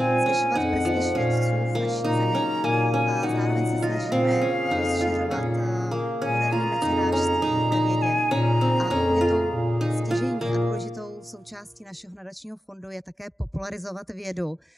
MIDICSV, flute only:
0, 0, Header, 1, 2, 480
1, 0, Start_track
1, 0, Key_signature, -5, "minor"
1, 0, Tempo, 595829
1, 1647, Time_signature, 7, 3, 24, 8
1, 9799, End_track
2, 0, Start_track
2, 0, Title_t, "Flute"
2, 0, Program_c, 0, 73
2, 0, Note_on_c, 0, 80, 92
2, 465, Note_on_c, 0, 78, 92
2, 477, Note_off_c, 0, 80, 0
2, 948, Note_on_c, 0, 77, 77
2, 960, Note_off_c, 0, 78, 0
2, 1476, Note_off_c, 0, 77, 0
2, 1660, Note_on_c, 0, 82, 90
2, 2132, Note_on_c, 0, 80, 87
2, 2144, Note_off_c, 0, 82, 0
2, 2363, Note_off_c, 0, 80, 0
2, 2368, Note_on_c, 0, 80, 76
2, 2609, Note_on_c, 0, 78, 73
2, 2621, Note_off_c, 0, 80, 0
2, 3086, Note_on_c, 0, 75, 70
2, 3099, Note_off_c, 0, 78, 0
2, 3318, Note_on_c, 0, 77, 87
2, 3330, Note_off_c, 0, 75, 0
2, 4529, Note_off_c, 0, 77, 0
2, 5018, Note_on_c, 0, 80, 84
2, 5253, Note_on_c, 0, 82, 92
2, 5265, Note_off_c, 0, 80, 0
2, 5735, Note_off_c, 0, 82, 0
2, 5739, Note_on_c, 0, 82, 98
2, 6461, Note_on_c, 0, 80, 85
2, 6473, Note_off_c, 0, 82, 0
2, 6702, Note_on_c, 0, 82, 97
2, 6714, Note_off_c, 0, 80, 0
2, 7903, Note_off_c, 0, 82, 0
2, 9799, End_track
0, 0, End_of_file